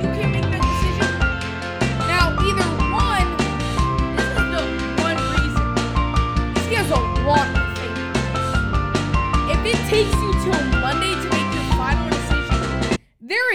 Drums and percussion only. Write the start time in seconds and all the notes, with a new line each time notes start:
0.04 high tom
0.23 mid tom
0.34 mid tom
0.43 floor tom
0.53 floor tom
0.62 kick, crash
0.82 kick, ride
1.02 snare, ride
1.21 kick, ride
1.41 ride
1.62 ride
1.81 snare, ride
2.01 open hi-hat, ride
2.20 kick, hi-hat pedal, ride
2.40 kick, ride
2.60 snare, ride
2.80 kick, ride
3.00 kick, ride
3.20 kick, ride
3.39 snare, ride
3.60 open hi-hat, ride
3.79 kick, hi-hat pedal, ride
3.98 kick, ride
4.19 snare, ride
4.38 kick, ride
4.58 ride
4.79 ride
4.97 snare, ride
5.18 open hi-hat, ride
5.37 kick, hi-hat pedal, ride
5.57 kick, ride
5.77 snare, ride
5.96 kick, ride
6.16 kick, ride
6.37 kick, ride
6.55 snare, ride
6.76 open hi-hat, ride
6.95 kick, hi-hat pedal, ride
7.16 kick, ride
7.36 snare, ride
7.55 kick, ride
7.76 ride
7.96 ride
8.14 snare, ride
8.35 open hi-hat, ride
8.55 kick, hi-hat pedal, ride
8.74 kick, ride
8.95 snare, ride
9.14 kick, ride
9.34 kick, ride
9.54 kick, ride
9.73 snare, ride
9.93 open hi-hat, ride
10.12 kick, hi-hat pedal, ride
10.33 kick, ride
10.53 snare, ride
10.72 kick, ride
10.92 ride
11.13 ride
11.32 snare, ride
11.52 open hi-hat, ride
11.72 kick, hi-hat pedal, ride
11.92 kick, ride
12.12 snare, ride
12.31 kick, ride
12.51 kick, snare
12.61 snare
12.81 snare
12.91 snare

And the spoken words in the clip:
you can't make that decision? Now, either one, this is the one reason, is he has a lot to think of. If it takes you till Monday to make your final decision, there